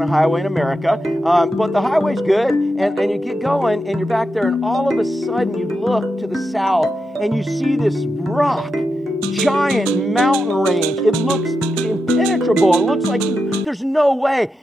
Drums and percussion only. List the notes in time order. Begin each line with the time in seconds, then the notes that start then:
9.23 maracas
9.39 maracas
9.70 maracas
9.86 maracas
10.18 maracas
10.34 maracas
10.66 maracas
10.82 maracas
11.14 maracas
11.30 maracas
11.62 maracas
11.77 maracas
12.09 maracas
12.25 maracas
12.57 maracas
12.73 maracas
13.05 maracas
13.21 maracas
13.53 maracas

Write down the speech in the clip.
a highway in America, um, but the highway's good, and, and you get going, and you're back there, and all of a sudden you look to the south, and you see this rock, giant mountain range. It looks impenetrable. It looks like you, there's no way.